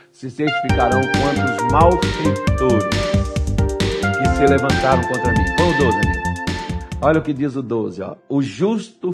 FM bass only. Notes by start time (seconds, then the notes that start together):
0.69 G1
0.92 G2
1.14 G1
1.36 G2
1.70 G1
1.81 G1
2.03 G1
2.25 G2
2.47 G1
2.70 G2
2.92 G1
3.14 G2
3.47 G1
3.58 G1
3.81 G1
4.03 G2
4.25 F1
4.47 F2
4.70 F1
4.92 F2
5.25 F1
5.36 F1
5.58 F1
5.81 F2
6.03 F1
6.25 F2
6.47 F1
6.70 F2
7.03 F1
7.14 F1
7.36 F1
7.58 F2